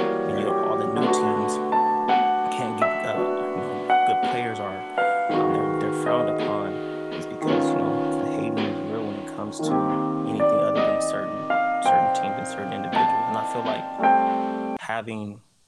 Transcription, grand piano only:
0, 0, Header, 1, 2, 480
1, 0, Start_track
1, 0, Tempo, 1077199
1, 444, Time_signature, 4, 2, 24, 8
1, 2844, Tempo, 1088929
1, 6540, End_track
2, 0, Start_track
2, 0, Title_t, "Grand piano"
2, 0, Program_c, 0, 0
2, 0, Control_c, 0, 64, 127
2, 0, Note_on_c, 0, 52, 51
2, 0, Note_on_c, 0, 55, 52
2, 0, Note_on_c, 0, 58, 49
2, 0, Note_on_c, 0, 66, 60
2, 0, Note_on_c, 0, 70, 43
2, 0, Note_on_c, 0, 73, 82
2, 212, Note_on_c, 0, 67, 48
2, 265, Note_off_c, 0, 73, 0
2, 347, Note_off_c, 0, 70, 0
2, 428, Note_on_c, 0, 50, 51
2, 440, Note_off_c, 0, 52, 0
2, 443, Note_on_c, 0, 57, 44
2, 445, Note_off_c, 0, 55, 0
2, 449, Note_off_c, 0, 58, 0
2, 450, Control_c, 0, 64, 0
2, 452, Note_off_c, 0, 66, 0
2, 460, Note_on_c, 0, 59, 43
2, 477, Note_on_c, 0, 66, 52
2, 541, Control_c, 0, 64, 127
2, 550, Note_off_c, 0, 67, 0
2, 767, Note_on_c, 0, 81, 80
2, 915, Note_off_c, 0, 81, 0
2, 932, Note_on_c, 0, 78, 82
2, 1255, Note_on_c, 0, 76, 92
2, 1256, Note_off_c, 0, 78, 0
2, 1392, Note_off_c, 0, 59, 0
2, 1399, Note_on_c, 0, 59, 41
2, 1405, Note_on_c, 0, 62, 37
2, 1406, Note_off_c, 0, 66, 0
2, 1413, Note_on_c, 0, 66, 39
2, 1736, Note_on_c, 0, 78, 92
2, 1741, Note_off_c, 0, 76, 0
2, 2217, Note_on_c, 0, 77, 89
2, 2218, Note_on_c, 0, 71, 53
2, 2221, Note_off_c, 0, 78, 0
2, 2353, Note_off_c, 0, 50, 0
2, 2357, Note_on_c, 0, 51, 45
2, 2358, Note_off_c, 0, 59, 0
2, 2360, Note_off_c, 0, 57, 0
2, 2362, Note_off_c, 0, 62, 0
2, 2363, Note_on_c, 0, 56, 36
2, 2366, Note_off_c, 0, 66, 0
2, 2366, Control_c, 0, 64, 0
2, 2371, Note_on_c, 0, 59, 37
2, 2379, Note_on_c, 0, 66, 48
2, 2433, Control_c, 0, 64, 127
2, 2693, Note_off_c, 0, 71, 0
2, 2699, Note_on_c, 0, 71, 41
2, 2701, Note_on_c, 0, 75, 62
2, 2704, Note_off_c, 0, 77, 0
2, 3293, Note_off_c, 0, 51, 0
2, 3299, Note_on_c, 0, 51, 48
2, 3311, Note_off_c, 0, 59, 0
2, 3314, Note_off_c, 0, 71, 0
2, 3314, Note_off_c, 0, 75, 0
2, 3318, Note_on_c, 0, 59, 44
2, 3323, Note_off_c, 0, 56, 0
2, 3327, Control_c, 0, 64, 0
2, 3331, Note_off_c, 0, 66, 0
2, 3333, Note_on_c, 0, 61, 46
2, 3346, Note_on_c, 0, 65, 52
2, 3396, Control_c, 0, 64, 127
2, 4252, Note_off_c, 0, 51, 0
2, 4259, Note_on_c, 0, 51, 42
2, 4277, Note_on_c, 0, 58, 38
2, 4282, Note_off_c, 0, 59, 0
2, 4289, Control_c, 0, 64, 0
2, 4290, Note_off_c, 0, 61, 0
2, 4294, Note_on_c, 0, 60, 39
2, 4296, Note_off_c, 0, 65, 0
2, 4310, Note_on_c, 0, 67, 44
2, 4379, Control_c, 0, 64, 127
2, 4613, Note_on_c, 0, 74, 66
2, 4759, Note_off_c, 0, 74, 0
2, 4780, Note_on_c, 0, 75, 70
2, 5100, Note_on_c, 0, 77, 83
2, 5101, Note_off_c, 0, 75, 0
2, 5256, Note_on_c, 0, 72, 57
2, 5257, Note_on_c, 0, 79, 85
2, 5259, Note_off_c, 0, 77, 0
2, 5743, Note_on_c, 0, 81, 86
2, 5746, Note_off_c, 0, 79, 0
2, 6193, Note_off_c, 0, 51, 0
2, 6193, Note_off_c, 0, 72, 0
2, 6195, Note_on_c, 0, 55, 43
2, 6196, Note_off_c, 0, 81, 0
2, 6201, Note_off_c, 0, 58, 0
2, 6203, Note_on_c, 0, 57, 41
2, 6204, Note_off_c, 0, 60, 0
2, 6210, Note_on_c, 0, 60, 41
2, 6211, Control_c, 0, 64, 0
2, 6217, Note_on_c, 0, 69, 45
2, 6217, Note_on_c, 0, 72, 58
2, 6217, Note_on_c, 0, 79, 86
2, 6218, Note_off_c, 0, 67, 0
2, 6301, Control_c, 0, 64, 127
2, 6540, Note_off_c, 0, 55, 0
2, 6540, Note_off_c, 0, 57, 0
2, 6540, Note_off_c, 0, 60, 0
2, 6540, Note_off_c, 0, 69, 0
2, 6540, Note_off_c, 0, 72, 0
2, 6540, Note_off_c, 0, 79, 0
2, 6540, End_track
0, 0, End_of_file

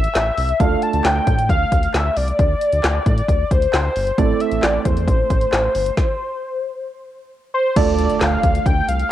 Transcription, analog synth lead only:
0, 0, Header, 1, 2, 480
1, 0, Start_track
1, 0, Key_signature, -1, "minor"
1, 0, Tempo, 447761
1, 643, Time_signature, 4, 2, 24, 8
1, 9775, End_track
2, 0, Start_track
2, 0, Title_t, "Analog synth lead"
2, 0, Program_c, 0, 81
2, 0, Note_on_c, 0, 76, 112
2, 646, Note_on_c, 0, 77, 113
2, 662, Note_off_c, 0, 76, 0
2, 886, Note_on_c, 0, 81, 108
2, 902, Note_off_c, 0, 77, 0
2, 1126, Note_on_c, 0, 79, 110
2, 1142, Note_off_c, 0, 81, 0
2, 1600, Note_off_c, 0, 79, 0
2, 1606, Note_on_c, 0, 77, 108
2, 2086, Note_on_c, 0, 76, 96
2, 2103, Note_off_c, 0, 77, 0
2, 2325, Note_on_c, 0, 74, 108
2, 2341, Note_off_c, 0, 76, 0
2, 3765, Note_on_c, 0, 72, 101
2, 3781, Note_off_c, 0, 74, 0
2, 4486, Note_on_c, 0, 74, 99
2, 4502, Note_off_c, 0, 72, 0
2, 4727, Note_on_c, 0, 76, 95
2, 4743, Note_off_c, 0, 74, 0
2, 4966, Note_on_c, 0, 74, 97
2, 4982, Note_off_c, 0, 76, 0
2, 5205, Note_on_c, 0, 72, 89
2, 5221, Note_off_c, 0, 74, 0
2, 7844, Note_off_c, 0, 72, 0
2, 8083, Note_on_c, 0, 72, 96
2, 8322, Note_on_c, 0, 74, 111
2, 8338, Note_off_c, 0, 72, 0
2, 8803, Note_on_c, 0, 77, 108
2, 8819, Note_off_c, 0, 74, 0
2, 9283, Note_on_c, 0, 79, 115
2, 9299, Note_off_c, 0, 77, 0
2, 9522, Note_on_c, 0, 77, 107
2, 9539, Note_off_c, 0, 79, 0
2, 9775, Note_off_c, 0, 77, 0
2, 9775, End_track
0, 0, End_of_file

